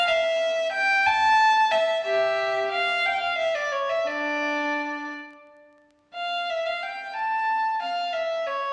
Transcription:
0.08 E5
0.72 G5
1.06 A5
1.71 E5
2.04 G4 E5
2.71 F5
3.06 G5
3.20 F5
3.38 E5
3.55 D5
3.72 C#5
3.89 E5
4.07 D4 D5
6.15 F5
6.50 E5
6.66 F5
6.83 G5
7.16 A5
7.82 F5
8.13 E5
8.47 C#5

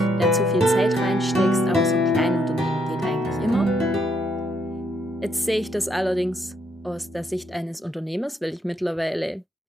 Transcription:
Already playing: A#2 E3 G3 C#5
0.22 E3 B4
0.61 B2 A4
0.96 E3 G4
1.35 G3 F#4
1.74 E3 E4
2.15 B2 D#4
2.58 D#3 G4
3.02 A3 F#4
3.25 E2
3.48 D#3 G3
3.66 B3
3.80 E4
3.94 G4

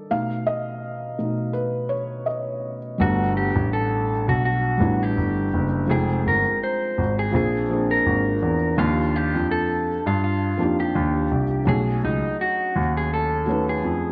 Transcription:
Already playing: A4 A#4
0.10 B2 A3 D#4 F5
0.47 D#5
1.19 B2 A3 D#4
1.53 B4
1.89 C#5
2.26 D#5
2.98 G1 G3 A3 B3 D4 F#4
3.03 F#5
3.37 G4
3.56 A1
3.73 A4
4.28 B1 F#4
4.45 F#4
4.78 A1 G3 A3 B3 D4
4.82 E4
5.03 G4
5.17 G1
5.53 F#1
5.87 F1 F3 G#3 C4 D#4
5.91 G#4 G5
6.26 G1 A#4
6.63 C5
6.98 G#1
7.19 G#4
7.31 A#1 F3 A#3 C4 D4
7.36 G#4
7.68 F3 A#3 C4 D4
7.73 G#4
7.91 A#4
8.06 G#1
8.42 E2
8.76 D#2 F3 A#3 D4 D#4 F4
8.80 F4
8.87 G4
9.16 G4
9.34 F2
9.51 A4
10.06 G2 F4
10.24 F4
10.58 F2 F3 A#3 D4 D#4
10.62 G4
10.80 G4
10.95 D#2
11.31 C2
11.65 B1 F#3 A3 C#4 D#4 G#4
11.70 G#4
12.03 C#2 D#4
12.41 F#4
12.76 D#2
12.97 G#4
13.14 A4
13.46 A3 C#4 D#4 F#4
13.51 B4
13.69 G#4
13.84 F2

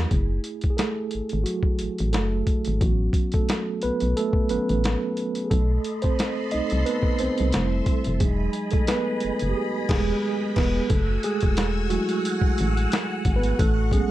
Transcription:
Already playing: F#3 G#3 D#4 G#4
0.10 F#1 A3 E4 G#4, kick, closed hi-hat
0.44 closed hi-hat
0.61 kick, closed hi-hat
0.70 G#4
0.77 A3 A4, snare, closed hi-hat
1.11 closed hi-hat
1.15 G#1
1.29 G#1, closed hi-hat
1.44 F#3 F#4, closed hi-hat
1.63 kick
1.79 A1, closed hi-hat
1.98 A1, closed hi-hat
2.13 F#1 A3 A4, snare, closed hi-hat
2.47 kick, closed hi-hat
2.65 G#1, closed hi-hat
2.81 A1 F#3 B3 C#4 F#4, kick, closed hi-hat
3.13 kick, closed hi-hat
3.32 A3 A4, kick, closed hi-hat
3.49 snare, closed hi-hat
3.82 B1 B3 B4, closed hi-hat
4.00 B1, closed hi-hat
4.17 A3 A4, closed hi-hat
4.33 kick
4.49 A1 F#3 B3 C#4 B4, closed hi-hat
4.69 A1, closed hi-hat
4.84 snare, closed hi-hat
5.17 closed hi-hat
5.35 closed hi-hat
5.44 G#4
5.50 B1 A3 A4 D#5 B5 C6, kick, closed hi-hat
5.84 closed hi-hat
6.02 C4 C5, kick, closed hi-hat
6.19 snare, closed hi-hat
6.51 C2 A3 C4 D#4 D#5, closed hi-hat
6.70 C2, closed hi-hat
6.86 B3 B4, closed hi-hat
7.03 kick
7.19 C2 C4 C5, closed hi-hat
7.38 C2, closed hi-hat
7.52 F1 G3 A3 E4 E5, snare, closed hi-hat
7.86 kick, closed hi-hat
8.04 F1, closed hi-hat
8.20 E1 F#3 G#3 D#4 G#4 D#5 B5, kick, closed hi-hat
8.53 closed hi-hat
8.71 A3 A4, kick, closed hi-hat
8.87 B3 B4, snare, closed hi-hat
9.20 closed hi-hat
9.25 F#1
9.39 F#1, closed hi-hat
9.49 G4
9.89 E1 G#3 G#4, kick, snare, crash
10.56 E1 B3 B4, kick, snare, crash
10.89 F#1 A3 F#4 A4 F#5 G#5 E6, kick, closed hi-hat
11.23 G#3 G#4, closed hi-hat
11.41 E1, kick, closed hi-hat
11.57 snare, closed hi-hat
11.90 F#3 G#3 A3 E4 F#4, closed hi-hat
12.09 closed hi-hat
12.25 closed hi-hat
12.42 kick
12.58 A1, closed hi-hat
12.77 closed hi-hat
12.92 snare, closed hi-hat
13.25 G#1, kick, closed hi-hat
13.36 B3 B4
13.43 closed hi-hat
13.59 A1 A3 F#4 A4 C#6, kick, closed hi-hat
13.91 F#3 G#3 B3 C#4 G#4, kick, closed hi-hat

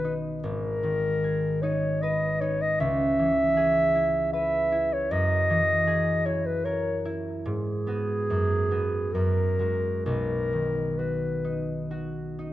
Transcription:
Already playing: B1 D#3 F#4 B4
0.04 D#4
0.44 G#1 A#4
0.83 D#3
1.24 G#4
1.62 D#4 C#5
2.02 B4 D#5
2.41 D#4 C#5
2.62 D#5
2.80 C#2 E5
3.19 E3
3.57 G#4
3.95 E4
4.33 B4 E5
4.72 E4
4.93 C#5
5.11 F#2 D#5
5.50 E3
5.87 G#4
6.25 E4 C#5
6.46 B4
6.65 A#4 C#5
7.05 E4
7.45 G#2 G#4
7.87 B3 F#4
8.30 F#2
8.71 B3 F#4
9.14 F#2 A#4
9.59 G#3 F#4
10.06 B1 A#4
10.53 D#3
10.98 F#4 B4
11.45 D#4
11.91 F#4
12.39 D#4

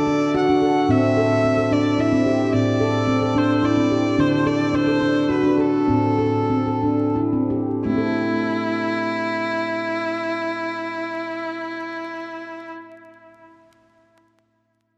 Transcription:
Already playing: D3 D5
0.07 D4
0.35 F#4 F#5
0.49 D4
0.62 A4
0.89 A2 C4 E5
1.17 A4
1.44 C4
1.57 A4
1.71 D4 D5
1.98 E4 E5
2.13 C4
2.26 G4
2.53 A2 C4 D5
2.80 A4
3.07 C4
3.22 A4
3.35 D4 C5
3.63 E4 D5
3.77 C4
3.91 G4
4.18 D3 D4 C5
4.46 A4 D5
4.73 D4 C5
4.87 A4
5.01 D4
5.29 F#4 B4
5.44 D4
5.58 A4
5.88 A2 C4
6.19 A4
6.50 C4
6.66 A4
6.83 D4
7.16 E4
7.33 C4
7.50 G4
7.85 A3 E4
7.90 C4
7.94 E4 A4

